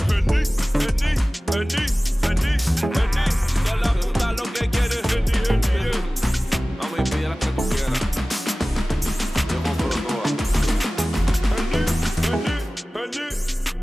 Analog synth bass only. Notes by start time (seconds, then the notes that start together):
0.00 E2
0.29 D2
0.59 D3
0.75 D3
1.04 D2
1.48 E2
2.23 E2
2.37 D2
2.67 E2
3.12 D2
3.26 E2
3.42 E1
3.56 G#1
3.85 G#1
4.15 A1
4.61 A1
4.75 C2
5.04 A1
5.34 A2
5.50 A2
5.79 A1
6.23 B1
6.53 C2
6.98 C2
7.12 D2
7.42 C2
7.71 C3
7.87 C3
8.17 C2
8.61 C2
8.90 D2
9.36 D2
9.50 E2
9.79 D2
10.09 D3
10.25 D3
10.55 D2
10.98 E2
11.73 E2
11.87 E2
12.17 E2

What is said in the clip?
es Henny, Henny, Henny, Henny, Henny. Toda la puta lo que quiere es Henny, Henny, yeah. Mami, pide la que tú quieras. Yo compro todas. Henny, Henny, Henny,